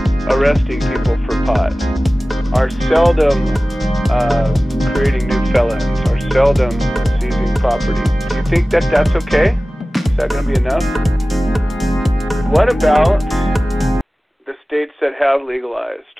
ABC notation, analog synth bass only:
X:1
M:4/4
L:1/16
Q:"Swing 16ths" 1/4=120
K:Fm
V:1 name="Analog synth bass" clef=bass
F,,,6- F,,, F,,,3 F,,,2 C,, z C,, C,, | F,,,6- F,,, F,,,6- F,,, F,,, z | F,,,6- F,,, F,,,3 F,,,6 | F,,,6- F,,, F,,,6- F,,, F,,, z |
F,,,6- F,,, F,,, F,,, z F,,,2 z4 | F,,,6- F,,, F,,,6- F,,, F,,, z | F,,,6- F,,, F,,,3 F,,,6 |]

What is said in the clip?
arresting people for pot are seldom uh, creating new felons, are seldom seizing property. Do you think that that's okay? Is that going to be enough? What about the states that have legalized?